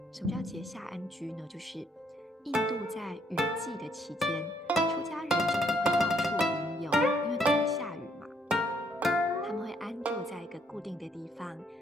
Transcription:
Already playing: D4 D5
0.25 taiko high
2.54 A3 A4
3.09 F3
3.38 A#3 A4
3.57 A#4
4.21 D5
4.70 F4
4.76 E4 E5
5.31 F4 F5
5.40 F5
5.48 F5
5.54 F5
5.62 F5
5.69 F5
5.86 F4 F5
5.93 F5
6.00 F5
6.10 F5
6.18 F5
6.24 F5
6.39 E4 E5
6.92 D4 D5
7.40 E5
7.46 D4 D5
8.51 A3 A#4
8.63 A#3
9.02 A3 F4
9.54 A4
10.06 A#3

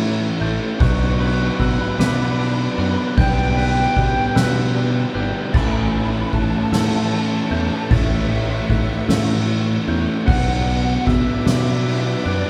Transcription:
Already playing: A2 E3 A3 C#4 E4 F#4 A4 C#5 C#6 E6
0.01 E4, ride
0.40 A1 A2 E3 A3 C#4 E4 A4 G6, ride
0.79 B1 B2 F#3 B3 D4 B4 D5 F#5 C#6 F#6, kick, ride
0.83 D4
0.88 C#6
0.96 C#6
1.03 C#6
1.11 C#6
1.18 B4 C#6, ride
1.26 C#6
1.34 C#6
1.41 C#6
1.48 C#6
1.55 C#6
1.59 B2 F#4 B5 E6, kick, ride
1.67 B5
1.74 B5
1.81 B5
1.89 B5
1.97 B2 F#3 B3 D4 B4 B5 D6, snare, ride
2.07 B5
2.15 B5
2.22 B5
2.31 B5
2.38 D4 B5, ride
2.46 B5
2.53 B5
2.61 B5
2.68 B5
2.76 F#2 F#3 B3 D4 F#4 B5 F#6, ride
2.81 B2 B5
2.91 B5
2.98 B5
3.06 B5
3.14 B1 B2 G3 B3 G5 B5 G6, kick, ride
3.18 G3 B3 D4 G5
3.26 G5
3.33 G5
3.40 G5
3.48 G5
3.56 B4 G5, ride
3.65 G5
3.72 G5
3.79 G5
3.87 G5
3.95 B2 G4 G5 F#6, kick, ride
4.02 G5
4.09 G5
4.18 G5
4.25 G5
4.35 B2 G3 B3 D4 B4 E6, snare, ride
4.75 D4, ride
5.14 G#1 B2 G3 B3 D4 G4 F#6, ride
5.53 A1 A2 E3 A3 C#4 E4 A4 C#5 E5 B5 C#6 A6, kick, crash
5.57 E4
5.64 B5
5.72 B5
5.79 B5
5.88 B5
5.94 B5, ride
6.05 B5
6.12 B5
6.21 B5
6.27 B5
6.33 A2 A5 F#6, kick, ride
6.41 A5
6.49 A5
6.56 A5
6.63 A5
6.71 A2 E3 A3 C#4 E4 A5 E6, snare, ride
6.80 A5
6.88 A5
6.95 A5
7.04 A5
7.12 A5, ride
7.18 A5
7.27 A5
7.34 A5
7.42 A5
7.49 E2 A3 C#4 E4 A5 G6, ride
7.54 A2 E3 A5
7.65 A5
7.72 A5
7.80 A5
7.90 A1 A2 E3 A3 C#4 E4 F#4 E5 A6, kick, ride
7.94 E4
7.99 E5
8.06 E5
8.13 E5
8.21 E5
8.29 E5, ride
8.37 E5
8.44 E5
8.51 E5
8.60 E5
8.68 A2 E5 F#6, kick, ride
8.75 E5
8.83 E5
8.90 E5
8.97 E5
9.08 A2 E3 A3 C#4 E4 E6, snare, ride
9.49 ride
9.87 E2 A2 E3 A3 C#4 E4 G6, ride
10.26 B1 B2 F#3 B3 D4 B4 D5 F#5 D6 F#6, kick, ride
10.30 D4 F#5
10.41 F#5
10.50 F#5
10.56 F#5
10.64 F#5, ride
10.72 F#5
10.79 F#5
10.85 F#5
10.94 F#5
11.02 F#5
11.06 B2 E5 E6, kick, ride
11.13 E5
11.22 E5
11.28 E5
11.37 E5
11.45 B2 F#3 B3 D4 E5 D6, snare, ride
11.51 E5
11.60 E5
11.67 E5
11.75 E5
11.82 E5
11.86 ride
11.91 E5
11.98 E5
12.05 E5
12.14 E5
12.21 E5
12.25 F#2 B2 F#3 B3 D4 D5 F#6, ride
12.32 D5
12.42 D5

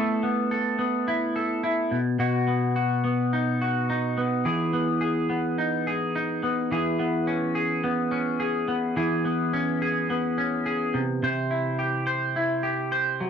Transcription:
Already playing: A3 B3 E4 A4
0.23 B3
0.51 A4
0.79 B3
1.08 E4
1.36 A4
1.64 E4
1.91 B2
2.19 B2 F#4
2.48 B3
2.76 F#4
3.04 B3
3.33 D#4
3.61 F#4
3.90 D#4
4.18 B3
4.45 E3 G#4
4.73 B3
5.01 G#4
5.29 B3
5.58 D#4
5.87 G#4
6.15 D#4
6.43 B3
6.71 E3 G#4
6.99 B3
7.27 C#4
7.55 G#4
7.84 B3
8.11 C#4
8.40 G#4
8.68 B3
8.96 E3 G#4
9.25 B3
9.53 C#4
9.82 G#4
10.10 B3
10.38 C#4
10.66 G#4
10.94 C3
11.23 C3 C5
11.51 E4
11.79 G4
12.07 C5
12.36 E4
12.63 G4
12.92 C5
13.21 F#3

